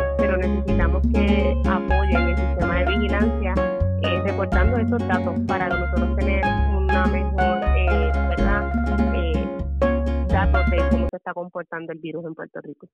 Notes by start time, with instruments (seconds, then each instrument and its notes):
Already playing: upright bass C#2, steel pan C#5
0.19 nylon-string guitar G#3 C#4 F4, steel pan C#5, high conga
0.42 nylon-string guitar G#3 C#4 F4
0.68 upright bass G#1, nylon-string guitar G#3 C#4 F4, low conga
0.81 upright bass C#2
1.04 high conga
1.14 nylon-string guitar G#3 C#4 F4 A#4
1.27 nylon-string guitar G#3 C#4 G#4, high conga
1.39 nylon-string guitar C5
1.64 nylon-string guitar G#3 C#4 F4 F5, low conga
1.88 upright bass C#2, steel pan G#5
2.12 nylon-string guitar A#3 C#4 F4, steel pan F5, high conga
2.37 nylon-string guitar A#3 C#4 F4
2.60 upright bass F2, nylon-string guitar A#3 C#4 F4, steel pan F5, low conga
2.72 upright bass C#2
2.87 steel pan F5
2.96 high conga
3.09 nylon-string guitar A#3 C#4 F4
3.20 nylon-string guitar A#3 C#4 G#4, high conga
3.56 nylon-string guitar A#3 C#4 F4, steel pan C#5, low conga
3.80 upright bass F#2
4.04 nylon-string guitar A#3 C#4 F#4, steel pan D#5
4.16 low conga
4.28 nylon-string guitar A#3 C#4 F#4
4.52 upright bass C#2, nylon-string guitar A#3 C#4 F#4, steel pan F5, low conga
4.65 upright bass F#2
4.76 high conga
4.88 high conga
4.99 nylon-string guitar A#3 C#4 F#4
5.12 nylon-string guitar A#3 C#4 F#4, high conga
5.24 high conga
5.36 high conga
5.48 nylon-string guitar A#3 C#4 F#4, low conga
5.61 low conga
5.71 upright bass C#2, steel pan F5
5.96 nylon-string guitar G#3 C#4 F4, high conga
6.21 nylon-string guitar G#3 C#4 F4
6.43 upright bass G#1, nylon-string guitar G#3 C#4 F4, steel pan G#5, low conga
6.57 upright bass C#2
6.89 nylon-string guitar G#3 C#4 F4, steel pan G#5
7.04 nylon-string guitar G#3 C#4 G#4, high conga
7.38 nylon-string guitar G#3 C#4 F4, steel pan F#5, low conga
7.62 upright bass C#2, steel pan D#5
7.87 nylon-string guitar G#3 C#4 G#4, steel pan F5
7.95 steel pan F5
8.03 steel pan F5
8.10 nylon-string guitar G#3 C#4, steel pan F5
8.14 nylon-string guitar F4, steel pan F5
8.24 steel pan F5
8.31 steel pan F5
8.37 upright bass G#1, nylon-string guitar G#3 C#4 F4, steel pan F5, low conga
8.47 upright bass C#2, steel pan F5
8.55 steel pan F5
8.62 steel pan F5
8.71 steel pan F5, high conga
8.78 steel pan F5
8.84 nylon-string guitar G#3 C#4 F4, steel pan F5
8.92 steel pan F5
8.98 nylon-string guitar G#3 C#4 F4, steel pan F5, high conga
9.07 steel pan F5
9.14 steel pan F5
9.34 nylon-string guitar G#3 C#4 F4, low conga
9.59 upright bass C#2
9.82 nylon-string guitar A#3 C#4 F4, steel pan C#5, high conga
10.06 nylon-string guitar A#3 C#4 F4
10.29 upright bass F2, nylon-string guitar A#3 C#4 D#4, low conga
10.44 upright bass C#2
10.54 steel pan F5
10.67 high conga
10.78 nylon-string guitar A#3 C#4 F4, steel pan C#5
10.91 nylon-string guitar A#3 C#4 F4, high conga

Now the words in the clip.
pero necesitamos que apoyen el sistema de vigilancia eh, reportando esos datos para nosotros tener una mejor, eh, ¿verdad? Eh, datos de cómo se está comportando el virus en Puerto Rico.